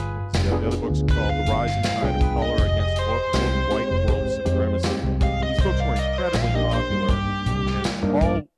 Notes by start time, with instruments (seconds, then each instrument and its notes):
Already playing: fingered electric bass G1, horn section F4 G#4 B4
0.33 fingered electric bass F1, snare, closed hi-hat, tambourine
0.52 reed electric piano B3 D4 F4 G#4
0.71 closed hi-hat
0.90 fingered electric bass D2
1.08 lead electric guitar B4, kick, closed hi-hat
1.29 lead electric guitar F5
1.45 fingered electric bass G1, closed hi-hat
1.67 snare
1.83 snare, closed hi-hat, tambourine
2.02 fingered electric bass C2, reed electric piano B3 D4 F4 G#4, lead electric guitar G5
2.20 horn section F4 G#4 B4, kick, closed hi-hat
2.42 lead electric guitar D#5
2.57 fingered electric bass F1, horn section G4 G#4 D#5, kick, closed hi-hat
2.80 lead electric guitar D#5
2.96 lead electric guitar C5, closed hi-hat
3.33 fingered electric bass C2, reed electric piano G#3 C4 D#4 G4, lead electric guitar C5, snare, closed hi-hat, tambourine
3.71 reed electric piano G#3 C4 D#4 G4, closed hi-hat
3.91 fingered electric bass F1
4.08 reed electric piano G#3 C4 D#4 G4, kick, closed hi-hat
4.45 fingered electric bass F2, reed electric piano G#3 C4 D#4 G4, closed hi-hat
4.83 reed electric piano G#3 C4 D#4 G4, snare, closed hi-hat, tambourine
5.03 fingered electric bass C2
5.20 horn section G4 G#4 D#5, lead electric guitar F5, kick, closed hi-hat
5.43 lead electric guitar D#5
5.58 fingered electric bass C2, horn section D#4 A#4 D5, lead electric guitar C5, kick, closed hi-hat
5.80 lead electric guitar F5
5.96 lead electric guitar D#5, closed hi-hat
6.18 lead electric guitar C5
6.33 fingered electric bass A#1, lead electric guitar F5, snare, closed hi-hat, tambourine
6.54 reed electric piano A#3 D4 D#4 G4, lead electric guitar D#5
6.71 lead electric guitar C5, closed hi-hat
6.90 fingered electric bass G2
7.08 lead electric guitar G4, kick, closed hi-hat
7.46 fingered electric bass C2, closed hi-hat
7.67 snare
7.84 snare, closed hi-hat, tambourine
8.03 fingered electric bass G2, reed electric piano A#3 D4 D#4 A#4
8.21 horn section D#4 A#4 D5, kick, closed hi-hat